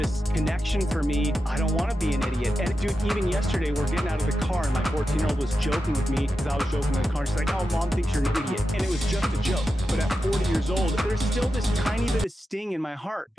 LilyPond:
<<
  \new Staff \with { instrumentName = "Synth drone" } { \clef bass \time 4/4 \tempo 4 = 137 <gis, gis>1~ | <gis, gis>1~ | <gis, gis>1~ | <gis, gis>1~ |
<gis, gis>1 | <gis, gis>1~ | <gis, gis>1 | }
  \new Staff \with { instrumentName = "Acid bass" } { \clef bass \time 4/4 r1 | gis,16 r16 gis,,16 r16 gis,16 gis,16 gis,16 r16 a,16 fis,16 gis,,16 fis,16 r16 gis,16 d16 fis,16 | gis,16 r16 gis,,16 r16 gis,16 gis,16 gis,16 r16 a,16 fis,16 gis,,16 fis,16 r16 gis,16 d16 fis,16 | r8 gis,,16 r16 gis,16 gis,16 gis,16 r16 a,16 fis,16 gis,,16 fis,16 r16 gis,16 d16 fis,16 |
gis,16 r16 gis,,16 r16 gis,16 gis,16 gis,16 r16 a,16 fis,16 gis16 a,16 r16 fis16 gis,16 gis,,16 | gis,16 r16 gis,,16 r16 gis,16 gis,16 gis,16 r16 a,16 fis,16 gis,,16 fis,16 r16 gis,16 d16 fis,16 | gis,16 r16 gis,,16 r16 gis,16 gis,16 gis,16 r16 a,16 fis,16 gis,,16 fis,16 r16 gis,16 d16 fis,16 | }
  \new Staff \with { instrumentName = "Sub bass" } { \clef bass \time 4/4 r8 gis,,16 gis,,16 r8 gis,,16 gis,,16 r8 gis,,16 gis,,16 r8 gis,,16 gis,,16 | r8 gis,,16 gis,,16 r8 gis,,16 gis,,16 r8 gis,,16 gis,,16 r8 gis,,16 gis,,16 | r8 gis,,16 gis,,16 r8 gis,,16 gis,,16 r8 gis,,16 gis,,16 r8 gis,,16 gis,,16 | r8 gis,,16 gis,,16 r8 gis,,16 gis,,16 r8 gis,,16 gis,,16 r8 gis,,16 gis,,16 |
r8 gis,,16 gis,,16 r8 gis,,16 gis,,16 r8 gis,,16 gis,,16 r8 gis,,16 gis,,16 | r8 gis,,16 gis,,16 r8 gis,,16 gis,,16 r8 gis,,16 gis,,16 r8 gis,,16 gis,,16 | r8 gis,,16 gis,,16 r8 gis,,16 gis,,16 r8 gis,,16 gis,,16 r8 gis,,16 gis,,16 | }
  \new DrumStaff \with { instrumentName = "Drums" } \drummode { \time 4/4 <hh bd>16 hh16 hh16 hh16 <hh bd>16 hh16 hh16 hh16 <hh bd>16 hh16 hh16 hh16 <hh bd>16 hh16 hh16 hh16 | <hh bd>16 hh16 hho16 hh16 <hc hh bd>16 hh16 hho16 hh16 <hh bd>16 hh16 <hho bd>16 hh16 <hc hh bd>16 hh16 hho16 hh16 | <hh bd>16 hh16 hho16 hh16 <hc hh bd>16 hh16 hho16 hh16 <hh bd>16 hh16 hho16 <hc hh>16 <hc hh bd>16 hh16 hho16 hh16 | <hh bd>16 hh16 hho16 hh16 <hc hh bd>16 hh16 hho16 hh16 <hh bd>16 hh16 <hho bd>16 hh16 <hc hh bd>16 hh16 hho16 hh16 |
<hh bd>16 hh16 hho16 hh16 <hc hh bd>16 hh16 hho16 hh16 <hh bd>16 hh16 hho16 <hc hh>16 <hc hh>16 hh16 hho16 hh16 | <cymc hh bd tamb toml>16 <hh tamb>16 <hho cymr tamb toml>16 <hh tamb>16 <hc hh bd tamb toml>16 hh16 <hho cymr tamb toml>16 <hh tamb>16 <hh bd tamb toml>16 <hh tamb>16 <hho bd cymr tamb toml>16 <hh tamb>16 <hc hh bd tamb toml>16 <hh tamb>16 <hho cymr tamb toml>16 <hh tamb>16 | <hh bd tamb toml>16 <hh tamb>16 <hho cymr tamb toml>16 <hh tamb>16 <hc hh bd tamb toml>16 hh16 <hho cymr tamb toml>16 <hh tamb>16 <hh bd tamb toml>16 <hh tamb>16 <hho cymr tamb toml>16 <hh tamb>16 <hc hh bd tamb toml>16 <hh tamb>16 <hho cymr tamb toml>16 <hh tamb>16 | }
>>